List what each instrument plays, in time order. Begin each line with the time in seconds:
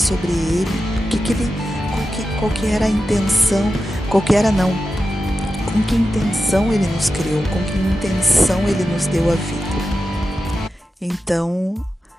Already playing: string machine G3 D4 A4
0.03 fingered electric bass G1, distorted electric guitar G2 D3 G3, kick, crash
0.34 kick, crash
0.50 kick
0.65 fingered electric bass A1, distorted electric guitar A2 E3 A3, string machine A3 E4 B4, crash
0.97 kick, crash
1.13 snare
1.27 fingered electric bass G1, distorted electric guitar G2 D3 G3, string machine G3 D4 A4, snare, crash
1.58 lead electric guitar A5, crash
1.74 fingered electric bass D2, distorted electric guitar D3 A3 D4
1.88 lead electric guitar G5, crash
2.04 fingered electric bass G1, distorted electric guitar G2 D3 G3
2.09 lead electric guitar E5
2.20 crash
2.24 lead electric guitar G5
2.38 lead electric guitar E5
2.50 fingered electric bass G1, distorted electric guitar G2 D3 G3, lead electric guitar D5, kick, crash
2.69 lead electric guitar B4
2.81 lead electric guitar D5, kick, crash
2.97 lead electric guitar B4, kick
3.12 fingered electric bass A1, distorted electric guitar A2 E3 A3, string machine A3 E4 B4, lead electric guitar A4, crash
3.43 kick, crash
3.60 snare
3.73 fingered electric bass G1, distorted electric guitar G2 D3 G3, string machine G3 D4 A4, snare, crash
4.04 crash
4.09 lead electric guitar A5
4.24 lead electric guitar E5
4.36 fingered electric bass G1, distorted electric guitar G2 D3 G3, crash
4.40 lead electric guitar A5
4.55 lead electric guitar E5
4.66 crash
4.72 lead electric guitar A5
4.86 lead electric guitar E5
4.97 fingered electric bass G1, distorted electric guitar G2 D3 G3, lead electric guitar G5, kick, crash
5.29 kick, crash
5.44 kick
5.58 fingered electric bass A1, distorted electric guitar A2 E3 A3, string machine E4 B4, crash
5.62 string machine A3
5.89 kick, crash
6.19 fingered electric bass G1, distorted electric guitar G2 D3 G3, string machine G3 D4 A4, snare, crash
6.25 lead electric guitar G5
6.52 crash
6.72 lead electric guitar F5
6.83 fingered electric bass G1, distorted electric guitar G2 D3 G3, lead electric guitar E5, crash
7.04 lead electric guitar B4
7.15 crash
7.45 fingered electric bass G1, distorted electric guitar G2 D3 G3, lead electric guitar D5, kick, crash
7.76 kick, crash
7.92 kick
8.04 distorted electric guitar A2, string machine A3 E4 B4, crash
8.08 fingered electric bass A1, distorted electric guitar E3 A3
8.37 kick, crash
8.54 snare
8.67 fingered electric bass G1, distorted electric guitar G2 D3 G3, string machine G3 D4 A4, snare, crash
8.98 crash
9.30 fingered electric bass G1, distorted electric guitar G2 D3 G3, crash
9.60 lead electric guitar G5 B5, crash
9.91 fingered electric bass G1, distorted electric guitar G2 D3 G3, lead electric guitar G5 B5, kick, crash
10.23 lead electric guitar G5 B5, kick, crash
10.38 kick
10.52 fingered electric bass A1, distorted electric guitar A2 E3, string machine A3 E4 B4, lead electric guitar E5 A5, crash
10.57 distorted electric guitar A3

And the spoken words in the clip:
sobre Ele, o que, que ele, qual que, qual que era a intenção, qual que era não, com que intenção Ele nos criou, com que intenção Ele nos deu a vida. Então,